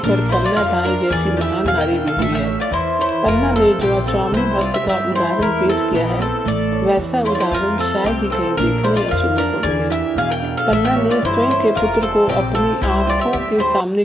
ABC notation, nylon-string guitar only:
X:1
M:2/4
L:1/8
Q:1/4=113
K:F
V:1 name="Nylon-string guitar"
B, [FBd] F, [FBd] | E, [DE^G] =B,, [DEG] | A, [EA^c] E, [EAc] | F, [FAc] C, [FAc] |
C, [CEG] G, [CEG] | E, [=B,E^G] B, [B,EG] | A, [EA^c] E, [EAc] | F, [FAc] C, [FAc] |
B, [FBd] F, [FBd] | E, [DE^G] =B,, [DEG] | A, [EA^c] E, [EAc] | F, [FAc] C, [FAc] |
C, [CEG] G, [CEG] |]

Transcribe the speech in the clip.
पर पन्ना धाई जैसी महान नारी भी हुई है। पन्ना ने जो स्वामी भक्त का उदाहरण पेश किया है, वैसा उदाहरण शायद ही कहीं देखने या सुनने को मिले। पन्ना ने स्वयं के पुत्र को अपनी आँखों के सामने